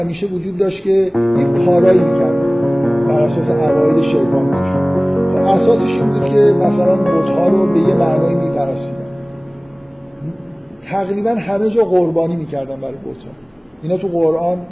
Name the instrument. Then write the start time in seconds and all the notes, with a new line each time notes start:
grand piano
1.14 A#2
1.36 C#3
1.57 F3
1.78 A#3
1.99 C#4
2.20 A#3
2.41 F3
2.62 C#3
2.83 A#2
3.05 C#3
3.26 F3
3.47 A#3
3.68 C#4
3.90 A#3
4.11 F3
4.32 C#3
4.53 F#2
4.74 C#3
4.95 F#3
5.16 A#3
5.37 C#4
5.58 A#3
5.79 F#3
6.01 C#3
6.22 C#3
6.43 F3
6.64 G#3
6.85 C#4
7.06 C#5
7.28 C#4
7.48 G#3
7.69 F3
7.85 C#3
7.89 F3
7.93 A#3 C#4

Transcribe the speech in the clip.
همیشه وجود داشت که یه کارایی می‌کردن بر اساس عقاید شرک آمیزشون. خب اساسش این بود که مثلا بت‌ها رو به یه معنایی میپرستیدن. تقریبا همه جا قربانی می‌کردن برای بت‌ها. اینا تو قرآن